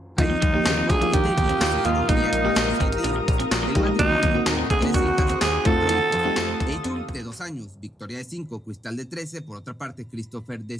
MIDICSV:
0, 0, Header, 1, 8, 480
1, 0, Start_track
1, 0, Tempo, 476190
1, 183, Time_signature, 4, 2, 24, 8
1, 8442, End_track
2, 0, Start_track
2, 0, Title_t, "Ambient pad"
2, 0, Program_c, 0, 92
2, 184, Note_on_c, 0, 70, 75
2, 184, Note_on_c, 0, 87, 80
2, 188, Note_on_c, 0, 77, 69
2, 2087, Note_off_c, 0, 77, 0
2, 2109, Note_on_c, 0, 82, 73
2, 3985, Note_off_c, 0, 70, 0
2, 4007, Note_off_c, 0, 82, 0
2, 4015, Note_on_c, 0, 78, 70
2, 4017, Note_on_c, 0, 72, 76
2, 5663, Note_off_c, 0, 87, 0
2, 5683, Note_off_c, 0, 72, 0
2, 5683, Note_off_c, 0, 78, 0
2, 5703, Note_on_c, 0, 69, 78
2, 5703, Note_on_c, 0, 77, 70
2, 5705, Note_on_c, 0, 87, 90
2, 7842, Note_off_c, 0, 69, 0
2, 7842, Note_off_c, 0, 77, 0
2, 7843, Note_off_c, 0, 87, 0
2, 8442, End_track
3, 0, Start_track
3, 0, Title_t, "Alto saxophone"
3, 0, Program_c, 1, 65
3, 195, Note_on_c, 1, 63, 91
3, 905, Note_on_c, 1, 68, 98
3, 920, Note_off_c, 1, 63, 0
3, 1145, Note_on_c, 1, 67, 101
3, 1160, Note_off_c, 1, 68, 0
3, 1870, Note_on_c, 1, 65, 88
3, 1885, Note_off_c, 1, 67, 0
3, 2103, Note_on_c, 1, 63, 87
3, 2118, Note_off_c, 1, 65, 0
3, 3063, Note_off_c, 1, 63, 0
3, 4025, Note_on_c, 1, 63, 117
3, 4471, Note_off_c, 1, 63, 0
3, 4743, Note_on_c, 1, 68, 87
3, 4851, Note_off_c, 1, 68, 0
3, 4986, Note_on_c, 1, 66, 94
3, 5431, Note_off_c, 1, 66, 0
3, 5458, Note_on_c, 1, 68, 102
3, 5704, Note_on_c, 1, 69, 122
3, 5719, Note_off_c, 1, 68, 0
3, 7384, Note_off_c, 1, 69, 0
3, 8442, End_track
4, 0, Start_track
4, 0, Title_t, "FM electric piano"
4, 0, Program_c, 2, 5
4, 179, Note_on_c, 2, 53, 65
4, 182, Note_on_c, 2, 58, 56
4, 187, Note_on_c, 2, 63, 60
4, 193, Note_on_c, 2, 65, 72
4, 353, Control_c, 2, 64, 127
4, 406, Note_off_c, 2, 53, 0
4, 408, Note_off_c, 2, 58, 0
4, 410, Note_off_c, 2, 63, 0
4, 413, Note_off_c, 2, 65, 0
4, 540, Note_on_c, 2, 58, 60
4, 541, Note_on_c, 2, 53, 62
4, 547, Note_on_c, 2, 63, 59
4, 550, Note_on_c, 2, 67, 72
4, 842, Note_off_c, 2, 53, 0
4, 842, Note_off_c, 2, 58, 0
4, 845, Note_off_c, 2, 63, 0
4, 847, Note_off_c, 2, 67, 0
4, 1015, Note_on_c, 2, 53, 68
4, 1021, Note_on_c, 2, 58, 67
4, 1023, Note_on_c, 2, 63, 63
4, 1028, Note_on_c, 2, 65, 78
4, 1619, Note_off_c, 2, 53, 0
4, 1622, Note_off_c, 2, 58, 0
4, 1623, Note_off_c, 2, 63, 0
4, 1626, Note_off_c, 2, 65, 0
4, 2099, Note_on_c, 2, 56, 66
4, 2103, Note_on_c, 2, 58, 57
4, 2108, Note_on_c, 2, 63, 59
4, 2111, Note_on_c, 2, 65, 72
4, 2117, Control_c, 2, 64, 0
4, 2264, Control_c, 2, 64, 127
4, 2326, Note_off_c, 2, 56, 0
4, 2328, Note_off_c, 2, 58, 0
4, 2330, Note_off_c, 2, 63, 0
4, 2332, Note_off_c, 2, 65, 0
4, 2457, Note_on_c, 2, 56, 69
4, 2462, Note_on_c, 2, 58, 64
4, 2464, Note_on_c, 2, 63, 63
4, 2470, Note_on_c, 2, 67, 80
4, 3060, Note_off_c, 2, 56, 0
4, 3062, Note_off_c, 2, 58, 0
4, 3063, Note_off_c, 2, 63, 0
4, 3066, Note_off_c, 2, 67, 0
4, 3778, Note_on_c, 2, 56, 85
4, 3784, Note_on_c, 2, 58, 78
4, 3787, Note_on_c, 2, 63, 83
4, 3793, Note_on_c, 2, 67, 98
4, 3931, Note_off_c, 2, 56, 0
4, 3934, Note_off_c, 2, 58, 0
4, 3935, Note_off_c, 2, 63, 0
4, 3938, Note_off_c, 2, 67, 0
4, 4019, Note_on_c, 2, 58, 69
4, 4021, Note_on_c, 2, 60, 61
4, 4025, Note_on_c, 2, 63, 61
4, 4030, Note_on_c, 2, 66, 75
4, 4039, Control_c, 2, 64, 0
4, 4228, Control_c, 2, 64, 127
4, 4246, Note_off_c, 2, 58, 0
4, 4247, Note_off_c, 2, 60, 0
4, 4249, Note_off_c, 2, 63, 0
4, 4252, Note_off_c, 2, 66, 0
4, 4374, Note_on_c, 2, 58, 67
4, 4379, Note_on_c, 2, 60, 61
4, 4384, Note_on_c, 2, 63, 62
4, 4388, Note_on_c, 2, 66, 74
4, 4679, Note_off_c, 2, 58, 0
4, 4681, Note_off_c, 2, 60, 0
4, 4684, Note_off_c, 2, 63, 0
4, 4686, Note_off_c, 2, 66, 0
4, 4860, Note_on_c, 2, 58, 77
4, 4861, Note_on_c, 2, 60, 71
4, 4866, Note_on_c, 2, 63, 69
4, 4870, Note_on_c, 2, 68, 82
4, 5462, Note_off_c, 2, 58, 0
4, 5462, Note_off_c, 2, 60, 0
4, 5464, Note_off_c, 2, 63, 0
4, 5466, Note_off_c, 2, 68, 0
4, 5693, Note_on_c, 2, 57, 75
4, 5699, Note_on_c, 2, 60, 72
4, 5703, Note_on_c, 2, 63, 73
4, 5708, Note_on_c, 2, 65, 84
4, 5716, Control_c, 2, 64, 0
4, 5898, Control_c, 2, 64, 127
4, 6179, Note_off_c, 2, 57, 0
4, 6181, Note_off_c, 2, 60, 0
4, 6183, Note_off_c, 2, 63, 0
4, 6186, Note_off_c, 2, 65, 0
4, 6296, Note_on_c, 2, 57, 89
4, 6298, Note_on_c, 2, 60, 75
4, 6303, Note_on_c, 2, 63, 79
4, 6306, Note_on_c, 2, 67, 93
4, 6899, Note_off_c, 2, 57, 0
4, 6900, Note_off_c, 2, 60, 0
4, 6903, Note_off_c, 2, 63, 0
4, 6904, Note_off_c, 2, 67, 0
4, 7614, Note_on_c, 2, 57, 86
4, 7621, Note_on_c, 2, 60, 87
4, 7621, Note_on_c, 2, 63, 82
4, 7625, Note_on_c, 2, 67, 99
4, 7769, Note_off_c, 2, 57, 0
4, 7772, Note_off_c, 2, 60, 0
4, 7772, Note_off_c, 2, 63, 0
4, 7774, Note_off_c, 2, 67, 0
4, 7876, Control_c, 2, 64, 0
4, 8442, End_track
5, 0, Start_track
5, 0, Title_t, "Clean electric guitar"
5, 0, Program_c, 3, 27
5, 419, Note_on_c, 3, 55, 72
5, 518, Note_off_c, 3, 55, 0
5, 541, Note_on_c, 3, 58, 68
5, 640, Note_off_c, 3, 58, 0
5, 783, Note_on_c, 3, 60, 69
5, 881, Note_off_c, 3, 60, 0
5, 1021, Note_on_c, 3, 58, 71
5, 1120, Note_off_c, 3, 58, 0
5, 1146, Note_on_c, 3, 62, 79
5, 1243, Note_off_c, 3, 62, 0
5, 1504, Note_on_c, 3, 60, 70
5, 1602, Note_off_c, 3, 60, 0
5, 1871, Note_on_c, 3, 58, 60
5, 1966, Note_off_c, 3, 58, 0
5, 2107, Note_on_c, 3, 58, 80
5, 2203, Note_off_c, 3, 58, 0
5, 2466, Note_on_c, 3, 56, 71
5, 2563, Note_off_c, 3, 56, 0
5, 2705, Note_on_c, 3, 58, 75
5, 2802, Note_off_c, 3, 58, 0
5, 2828, Note_on_c, 3, 60, 74
5, 2924, Note_off_c, 3, 60, 0
5, 3065, Note_on_c, 3, 62, 78
5, 3163, Note_off_c, 3, 62, 0
5, 3422, Note_on_c, 3, 60, 73
5, 3520, Note_off_c, 3, 60, 0
5, 3660, Note_on_c, 3, 58, 78
5, 3759, Note_off_c, 3, 58, 0
5, 3899, Note_on_c, 3, 56, 73
5, 3999, Note_off_c, 3, 56, 0
5, 4264, Note_on_c, 3, 54, 77
5, 4362, Note_off_c, 3, 54, 0
5, 4380, Note_on_c, 3, 58, 76
5, 4479, Note_off_c, 3, 58, 0
5, 4623, Note_on_c, 3, 60, 76
5, 4721, Note_off_c, 3, 60, 0
5, 4862, Note_on_c, 3, 58, 70
5, 4961, Note_off_c, 3, 58, 0
5, 4981, Note_on_c, 3, 62, 81
5, 5080, Note_off_c, 3, 62, 0
5, 5338, Note_on_c, 3, 60, 73
5, 5438, Note_off_c, 3, 60, 0
5, 5697, Note_on_c, 3, 57, 65
5, 5797, Note_off_c, 3, 57, 0
5, 5937, Note_on_c, 3, 57, 84
5, 6038, Note_off_c, 3, 57, 0
5, 6297, Note_on_c, 3, 55, 75
5, 6398, Note_off_c, 3, 55, 0
5, 6539, Note_on_c, 3, 57, 77
5, 6638, Note_off_c, 3, 57, 0
5, 6655, Note_on_c, 3, 60, 77
5, 6756, Note_off_c, 3, 60, 0
5, 6900, Note_on_c, 3, 62, 72
5, 6999, Note_off_c, 3, 62, 0
5, 7256, Note_on_c, 3, 60, 76
5, 7357, Note_off_c, 3, 60, 0
5, 7500, Note_on_c, 3, 57, 81
5, 7599, Note_off_c, 3, 57, 0
5, 7743, Note_on_c, 3, 55, 75
5, 7841, Note_off_c, 3, 55, 0
5, 8442, End_track
6, 0, Start_track
6, 0, Title_t, "Analog synth bass"
6, 0, Program_c, 4, 38
6, 182, Note_on_c, 4, 39, 106
6, 356, Note_off_c, 4, 39, 0
6, 427, Note_on_c, 4, 39, 99
6, 599, Note_off_c, 4, 39, 0
6, 659, Note_on_c, 4, 39, 102
6, 834, Note_off_c, 4, 39, 0
6, 903, Note_on_c, 4, 38, 88
6, 1076, Note_off_c, 4, 38, 0
6, 1142, Note_on_c, 4, 39, 106
6, 1315, Note_off_c, 4, 39, 0
6, 1384, Note_on_c, 4, 39, 99
6, 1557, Note_off_c, 4, 39, 0
6, 1618, Note_on_c, 4, 39, 102
6, 1793, Note_off_c, 4, 39, 0
6, 1864, Note_on_c, 4, 39, 101
6, 2037, Note_off_c, 4, 39, 0
6, 2108, Note_on_c, 4, 34, 106
6, 2279, Note_off_c, 4, 34, 0
6, 2342, Note_on_c, 4, 34, 101
6, 2516, Note_off_c, 4, 34, 0
6, 2579, Note_on_c, 4, 34, 106
6, 2753, Note_off_c, 4, 34, 0
6, 2823, Note_on_c, 4, 32, 97
6, 2996, Note_off_c, 4, 32, 0
6, 3060, Note_on_c, 4, 34, 114
6, 3234, Note_off_c, 4, 34, 0
6, 3304, Note_on_c, 4, 34, 98
6, 3477, Note_off_c, 4, 34, 0
6, 3540, Note_on_c, 4, 34, 106
6, 3714, Note_off_c, 4, 34, 0
6, 3783, Note_on_c, 4, 34, 100
6, 3956, Note_off_c, 4, 34, 0
6, 4022, Note_on_c, 4, 39, 98
6, 4195, Note_off_c, 4, 39, 0
6, 4263, Note_on_c, 4, 39, 101
6, 4436, Note_off_c, 4, 39, 0
6, 4499, Note_on_c, 4, 39, 102
6, 4673, Note_off_c, 4, 39, 0
6, 4740, Note_on_c, 4, 38, 89
6, 4914, Note_off_c, 4, 38, 0
6, 4983, Note_on_c, 4, 39, 110
6, 5156, Note_off_c, 4, 39, 0
6, 5224, Note_on_c, 4, 39, 91
6, 5396, Note_off_c, 4, 39, 0
6, 5458, Note_on_c, 4, 39, 98
6, 5633, Note_off_c, 4, 39, 0
6, 5698, Note_on_c, 4, 41, 94
6, 6045, Note_off_c, 4, 41, 0
6, 6181, Note_on_c, 4, 41, 88
6, 6355, Note_off_c, 4, 41, 0
6, 6422, Note_on_c, 4, 41, 111
6, 6595, Note_off_c, 4, 41, 0
6, 6657, Note_on_c, 4, 39, 90
6, 6832, Note_off_c, 4, 39, 0
6, 6901, Note_on_c, 4, 41, 109
6, 7075, Note_off_c, 4, 41, 0
6, 7142, Note_on_c, 4, 41, 103
6, 7315, Note_off_c, 4, 41, 0
6, 7384, Note_on_c, 4, 41, 102
6, 7556, Note_off_c, 4, 41, 0
6, 7620, Note_on_c, 4, 41, 114
6, 7794, Note_off_c, 4, 41, 0
6, 8442, End_track
7, 0, Start_track
7, 0, Title_t, "Muted clean electric guitar strokes"
7, 299, Note_on_c, 9, 29, 43
7, 400, Note_off_c, 9, 29, 0
7, 905, Note_on_c, 9, 29, 44
7, 1006, Note_off_c, 9, 29, 0
7, 1267, Note_on_c, 9, 29, 43
7, 1367, Note_off_c, 9, 29, 0
7, 2350, Note_on_c, 9, 29, 42
7, 2451, Note_off_c, 9, 29, 0
7, 2585, Note_on_c, 9, 29, 41
7, 2686, Note_off_c, 9, 29, 0
7, 3185, Note_on_c, 9, 29, 44
7, 3286, Note_off_c, 9, 29, 0
7, 3781, Note_on_c, 9, 29, 45
7, 3882, Note_off_c, 9, 29, 0
7, 4145, Note_on_c, 9, 29, 43
7, 4246, Note_off_c, 9, 29, 0
7, 4741, Note_on_c, 9, 29, 44
7, 4841, Note_off_c, 9, 29, 0
7, 5100, Note_on_c, 9, 29, 46
7, 5201, Note_off_c, 9, 29, 0
7, 6178, Note_on_c, 9, 29, 42
7, 6279, Note_off_c, 9, 29, 0
7, 6420, Note_on_c, 9, 29, 42
7, 6521, Note_off_c, 9, 29, 0
7, 7018, Note_on_c, 9, 29, 47
7, 7119, Note_off_c, 9, 29, 0
7, 7623, Note_on_c, 9, 29, 44
7, 7724, Note_off_c, 9, 29, 0
7, 8442, End_track
8, 0, Start_track
8, 0, Title_t, "Drums"
8, 184, Note_on_c, 9, 36, 99
8, 186, Note_on_c, 9, 42, 89
8, 285, Note_off_c, 9, 36, 0
8, 286, Note_off_c, 9, 42, 0
8, 425, Note_on_c, 9, 42, 75
8, 427, Note_on_c, 9, 36, 96
8, 526, Note_off_c, 9, 42, 0
8, 528, Note_off_c, 9, 36, 0
8, 661, Note_on_c, 9, 38, 103
8, 662, Note_on_c, 9, 42, 73
8, 664, Note_on_c, 9, 54, 80
8, 761, Note_off_c, 9, 38, 0
8, 763, Note_off_c, 9, 42, 0
8, 765, Note_off_c, 9, 54, 0
8, 903, Note_on_c, 9, 36, 94
8, 906, Note_on_c, 9, 42, 62
8, 1004, Note_off_c, 9, 36, 0
8, 1007, Note_off_c, 9, 42, 0
8, 1024, Note_on_c, 9, 42, 48
8, 1125, Note_off_c, 9, 42, 0
8, 1144, Note_on_c, 9, 36, 89
8, 1144, Note_on_c, 9, 42, 92
8, 1245, Note_off_c, 9, 36, 0
8, 1245, Note_off_c, 9, 42, 0
8, 1387, Note_on_c, 9, 36, 83
8, 1387, Note_on_c, 9, 42, 66
8, 1487, Note_off_c, 9, 36, 0
8, 1488, Note_off_c, 9, 42, 0
8, 1505, Note_on_c, 9, 42, 51
8, 1606, Note_off_c, 9, 42, 0
8, 1620, Note_on_c, 9, 54, 79
8, 1624, Note_on_c, 9, 38, 91
8, 1627, Note_on_c, 9, 42, 80
8, 1721, Note_off_c, 9, 54, 0
8, 1724, Note_off_c, 9, 38, 0
8, 1727, Note_off_c, 9, 42, 0
8, 1863, Note_on_c, 9, 42, 69
8, 1964, Note_off_c, 9, 42, 0
8, 2106, Note_on_c, 9, 36, 100
8, 2106, Note_on_c, 9, 42, 91
8, 2206, Note_off_c, 9, 42, 0
8, 2207, Note_off_c, 9, 36, 0
8, 2346, Note_on_c, 9, 42, 81
8, 2447, Note_off_c, 9, 42, 0
8, 2581, Note_on_c, 9, 54, 79
8, 2585, Note_on_c, 9, 38, 112
8, 2586, Note_on_c, 9, 42, 77
8, 2682, Note_off_c, 9, 54, 0
8, 2685, Note_off_c, 9, 38, 0
8, 2687, Note_off_c, 9, 42, 0
8, 2825, Note_on_c, 9, 36, 92
8, 2830, Note_on_c, 9, 42, 63
8, 2926, Note_off_c, 9, 36, 0
8, 2931, Note_off_c, 9, 42, 0
8, 2948, Note_on_c, 9, 42, 52
8, 3049, Note_off_c, 9, 42, 0
8, 3068, Note_on_c, 9, 42, 90
8, 3169, Note_off_c, 9, 42, 0
8, 3307, Note_on_c, 9, 36, 88
8, 3308, Note_on_c, 9, 42, 65
8, 3408, Note_off_c, 9, 36, 0
8, 3409, Note_off_c, 9, 42, 0
8, 3425, Note_on_c, 9, 42, 50
8, 3526, Note_off_c, 9, 42, 0
8, 3543, Note_on_c, 9, 38, 93
8, 3543, Note_on_c, 9, 54, 80
8, 3545, Note_on_c, 9, 42, 77
8, 3643, Note_off_c, 9, 38, 0
8, 3643, Note_off_c, 9, 54, 0
8, 3646, Note_off_c, 9, 42, 0
8, 3782, Note_on_c, 9, 42, 64
8, 3784, Note_on_c, 9, 36, 83
8, 3883, Note_off_c, 9, 42, 0
8, 3885, Note_off_c, 9, 36, 0
8, 4024, Note_on_c, 9, 36, 103
8, 4024, Note_on_c, 9, 42, 88
8, 4124, Note_off_c, 9, 36, 0
8, 4125, Note_off_c, 9, 42, 0
8, 4261, Note_on_c, 9, 42, 84
8, 4265, Note_on_c, 9, 36, 100
8, 4362, Note_off_c, 9, 42, 0
8, 4366, Note_off_c, 9, 36, 0
8, 4497, Note_on_c, 9, 38, 104
8, 4499, Note_on_c, 9, 42, 81
8, 4499, Note_on_c, 9, 54, 83
8, 4598, Note_off_c, 9, 38, 0
8, 4600, Note_off_c, 9, 42, 0
8, 4600, Note_off_c, 9, 54, 0
8, 4740, Note_on_c, 9, 36, 98
8, 4742, Note_on_c, 9, 42, 67
8, 4840, Note_off_c, 9, 36, 0
8, 4843, Note_off_c, 9, 42, 0
8, 4861, Note_on_c, 9, 42, 53
8, 4962, Note_off_c, 9, 42, 0
8, 4982, Note_on_c, 9, 36, 91
8, 4984, Note_on_c, 9, 42, 94
8, 5082, Note_off_c, 9, 36, 0
8, 5084, Note_off_c, 9, 42, 0
8, 5222, Note_on_c, 9, 42, 64
8, 5223, Note_on_c, 9, 36, 87
8, 5323, Note_off_c, 9, 42, 0
8, 5324, Note_off_c, 9, 36, 0
8, 5337, Note_on_c, 9, 42, 53
8, 5438, Note_off_c, 9, 42, 0
8, 5454, Note_on_c, 9, 38, 96
8, 5457, Note_on_c, 9, 42, 79
8, 5462, Note_on_c, 9, 54, 81
8, 5555, Note_off_c, 9, 38, 0
8, 5558, Note_off_c, 9, 42, 0
8, 5562, Note_off_c, 9, 54, 0
8, 5697, Note_on_c, 9, 42, 66
8, 5700, Note_on_c, 9, 36, 106
8, 5798, Note_off_c, 9, 42, 0
8, 5801, Note_off_c, 9, 36, 0
8, 5937, Note_on_c, 9, 42, 90
8, 6038, Note_off_c, 9, 42, 0
8, 6173, Note_on_c, 9, 42, 86
8, 6274, Note_off_c, 9, 42, 0
8, 6413, Note_on_c, 9, 38, 114
8, 6415, Note_on_c, 9, 42, 82
8, 6421, Note_on_c, 9, 54, 84
8, 6514, Note_off_c, 9, 38, 0
8, 6516, Note_off_c, 9, 42, 0
8, 6522, Note_off_c, 9, 54, 0
8, 6657, Note_on_c, 9, 36, 99
8, 6658, Note_on_c, 9, 42, 65
8, 6758, Note_off_c, 9, 36, 0
8, 6759, Note_off_c, 9, 42, 0
8, 6777, Note_on_c, 9, 42, 55
8, 6878, Note_off_c, 9, 42, 0
8, 6899, Note_on_c, 9, 42, 97
8, 6999, Note_off_c, 9, 42, 0
8, 7142, Note_on_c, 9, 36, 93
8, 7142, Note_on_c, 9, 42, 66
8, 7242, Note_off_c, 9, 42, 0
8, 7243, Note_off_c, 9, 36, 0
8, 7256, Note_on_c, 9, 42, 53
8, 7357, Note_off_c, 9, 42, 0
8, 7376, Note_on_c, 9, 38, 99
8, 7378, Note_on_c, 9, 42, 81
8, 7387, Note_on_c, 9, 54, 78
8, 7476, Note_off_c, 9, 38, 0
8, 7479, Note_off_c, 9, 42, 0
8, 7488, Note_off_c, 9, 54, 0
8, 7620, Note_on_c, 9, 46, 72
8, 7621, Note_on_c, 9, 36, 84
8, 7720, Note_off_c, 9, 46, 0
8, 7722, Note_off_c, 9, 36, 0
8, 8442, End_track
0, 0, End_of_file